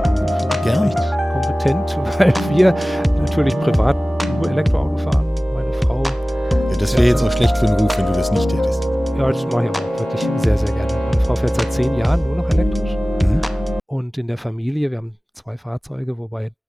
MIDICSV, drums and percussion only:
0, 0, Header, 1, 2, 480
1, 0, Start_track
1, 0, Key_signature, -3, "major"
1, 0, Tempo, 923077
1, 747, Time_signature, 4, 2, 24, 8
1, 7175, End_track
2, 0, Start_track
2, 0, Title_t, "Drums"
2, 26, Note_on_c, 9, 36, 99
2, 26, Note_on_c, 9, 42, 57
2, 78, Note_off_c, 9, 36, 0
2, 78, Note_off_c, 9, 42, 0
2, 85, Note_on_c, 9, 42, 61
2, 137, Note_off_c, 9, 42, 0
2, 145, Note_on_c, 9, 42, 63
2, 197, Note_off_c, 9, 42, 0
2, 205, Note_on_c, 9, 42, 59
2, 257, Note_off_c, 9, 42, 0
2, 269, Note_on_c, 9, 42, 74
2, 270, Note_on_c, 9, 39, 107
2, 321, Note_off_c, 9, 42, 0
2, 322, Note_off_c, 9, 39, 0
2, 389, Note_on_c, 9, 42, 45
2, 441, Note_off_c, 9, 42, 0
2, 506, Note_on_c, 9, 42, 63
2, 558, Note_off_c, 9, 42, 0
2, 745, Note_on_c, 9, 42, 75
2, 797, Note_off_c, 9, 42, 0
2, 871, Note_on_c, 9, 42, 45
2, 923, Note_off_c, 9, 42, 0
2, 1105, Note_on_c, 9, 42, 46
2, 1157, Note_off_c, 9, 42, 0
2, 1223, Note_on_c, 9, 42, 80
2, 1229, Note_on_c, 9, 39, 118
2, 1275, Note_off_c, 9, 42, 0
2, 1281, Note_off_c, 9, 39, 0
2, 1346, Note_on_c, 9, 42, 52
2, 1398, Note_off_c, 9, 42, 0
2, 1463, Note_on_c, 9, 42, 77
2, 1515, Note_off_c, 9, 42, 0
2, 1583, Note_on_c, 9, 42, 61
2, 1585, Note_on_c, 9, 36, 90
2, 1635, Note_off_c, 9, 42, 0
2, 1637, Note_off_c, 9, 36, 0
2, 1702, Note_on_c, 9, 42, 71
2, 1754, Note_off_c, 9, 42, 0
2, 1820, Note_on_c, 9, 42, 55
2, 1872, Note_off_c, 9, 42, 0
2, 1945, Note_on_c, 9, 36, 94
2, 1948, Note_on_c, 9, 42, 67
2, 1997, Note_off_c, 9, 36, 0
2, 2000, Note_off_c, 9, 42, 0
2, 2187, Note_on_c, 9, 42, 72
2, 2188, Note_on_c, 9, 39, 105
2, 2239, Note_off_c, 9, 42, 0
2, 2240, Note_off_c, 9, 39, 0
2, 2309, Note_on_c, 9, 42, 46
2, 2361, Note_off_c, 9, 42, 0
2, 2423, Note_on_c, 9, 36, 88
2, 2425, Note_on_c, 9, 42, 63
2, 2475, Note_off_c, 9, 36, 0
2, 2477, Note_off_c, 9, 42, 0
2, 2664, Note_on_c, 9, 42, 73
2, 2665, Note_on_c, 9, 36, 108
2, 2716, Note_off_c, 9, 42, 0
2, 2717, Note_off_c, 9, 36, 0
2, 2791, Note_on_c, 9, 42, 48
2, 2843, Note_off_c, 9, 42, 0
2, 3025, Note_on_c, 9, 42, 46
2, 3028, Note_on_c, 9, 36, 77
2, 3077, Note_off_c, 9, 42, 0
2, 3080, Note_off_c, 9, 36, 0
2, 3145, Note_on_c, 9, 42, 80
2, 3151, Note_on_c, 9, 39, 119
2, 3197, Note_off_c, 9, 42, 0
2, 3203, Note_off_c, 9, 39, 0
2, 3268, Note_on_c, 9, 42, 51
2, 3320, Note_off_c, 9, 42, 0
2, 3385, Note_on_c, 9, 42, 71
2, 3386, Note_on_c, 9, 36, 92
2, 3437, Note_off_c, 9, 42, 0
2, 3438, Note_off_c, 9, 36, 0
2, 3505, Note_on_c, 9, 42, 61
2, 3557, Note_off_c, 9, 42, 0
2, 3624, Note_on_c, 9, 42, 68
2, 3627, Note_on_c, 9, 36, 98
2, 3676, Note_off_c, 9, 42, 0
2, 3679, Note_off_c, 9, 36, 0
2, 3743, Note_on_c, 9, 42, 54
2, 3795, Note_off_c, 9, 42, 0
2, 3867, Note_on_c, 9, 36, 98
2, 3868, Note_on_c, 9, 42, 58
2, 3919, Note_off_c, 9, 36, 0
2, 3920, Note_off_c, 9, 42, 0
2, 3927, Note_on_c, 9, 42, 60
2, 3979, Note_off_c, 9, 42, 0
2, 3989, Note_on_c, 9, 42, 58
2, 4041, Note_off_c, 9, 42, 0
2, 4049, Note_on_c, 9, 42, 59
2, 4101, Note_off_c, 9, 42, 0
2, 4111, Note_on_c, 9, 42, 74
2, 4112, Note_on_c, 9, 39, 107
2, 4163, Note_off_c, 9, 42, 0
2, 4164, Note_off_c, 9, 39, 0
2, 4233, Note_on_c, 9, 42, 48
2, 4285, Note_off_c, 9, 42, 0
2, 4348, Note_on_c, 9, 42, 63
2, 4400, Note_off_c, 9, 42, 0
2, 4587, Note_on_c, 9, 42, 76
2, 4639, Note_off_c, 9, 42, 0
2, 4713, Note_on_c, 9, 42, 45
2, 4765, Note_off_c, 9, 42, 0
2, 4946, Note_on_c, 9, 42, 46
2, 4998, Note_off_c, 9, 42, 0
2, 5066, Note_on_c, 9, 42, 81
2, 5072, Note_on_c, 9, 39, 126
2, 5118, Note_off_c, 9, 42, 0
2, 5124, Note_off_c, 9, 39, 0
2, 5189, Note_on_c, 9, 42, 50
2, 5241, Note_off_c, 9, 42, 0
2, 5307, Note_on_c, 9, 42, 76
2, 5359, Note_off_c, 9, 42, 0
2, 5427, Note_on_c, 9, 42, 57
2, 5428, Note_on_c, 9, 36, 96
2, 5479, Note_off_c, 9, 42, 0
2, 5480, Note_off_c, 9, 36, 0
2, 5546, Note_on_c, 9, 42, 74
2, 5598, Note_off_c, 9, 42, 0
2, 5664, Note_on_c, 9, 42, 54
2, 5716, Note_off_c, 9, 42, 0
2, 5787, Note_on_c, 9, 36, 95
2, 5788, Note_on_c, 9, 42, 59
2, 5839, Note_off_c, 9, 36, 0
2, 5840, Note_off_c, 9, 42, 0
2, 5847, Note_on_c, 9, 42, 55
2, 5899, Note_off_c, 9, 42, 0
2, 5907, Note_on_c, 9, 42, 60
2, 5959, Note_off_c, 9, 42, 0
2, 5968, Note_on_c, 9, 42, 57
2, 6020, Note_off_c, 9, 42, 0
2, 6030, Note_on_c, 9, 42, 72
2, 6031, Note_on_c, 9, 39, 111
2, 6082, Note_off_c, 9, 42, 0
2, 6083, Note_off_c, 9, 39, 0
2, 6152, Note_on_c, 9, 42, 48
2, 6204, Note_off_c, 9, 42, 0
2, 6265, Note_on_c, 9, 36, 87
2, 6267, Note_on_c, 9, 46, 68
2, 6317, Note_off_c, 9, 36, 0
2, 6319, Note_off_c, 9, 46, 0
2, 6506, Note_on_c, 9, 42, 75
2, 6507, Note_on_c, 9, 36, 109
2, 6558, Note_off_c, 9, 42, 0
2, 6559, Note_off_c, 9, 36, 0
2, 6632, Note_on_c, 9, 42, 46
2, 6684, Note_off_c, 9, 42, 0
2, 6865, Note_on_c, 9, 42, 43
2, 6868, Note_on_c, 9, 36, 77
2, 6917, Note_off_c, 9, 42, 0
2, 6920, Note_off_c, 9, 36, 0
2, 6984, Note_on_c, 9, 42, 77
2, 6990, Note_on_c, 9, 39, 125
2, 7036, Note_off_c, 9, 42, 0
2, 7042, Note_off_c, 9, 39, 0
2, 7106, Note_on_c, 9, 42, 50
2, 7158, Note_off_c, 9, 42, 0
2, 7175, End_track
0, 0, End_of_file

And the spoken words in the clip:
fühle ich mich Gern. echt kompetent, weil wir natürlich privat nur Elektroauto fahren. Meine Frau. Ja, das wäre jetzt auch schlecht für den Ruf, wenn du das nicht hättest. Ja, das mache ich aber auch wirklich sehr, sehr gerne. Meine Frau fährt seit zehn Jahren nur noch elektrisch. Mhm. Und in der Familie, wir haben zwei Fahrzeuge, wobei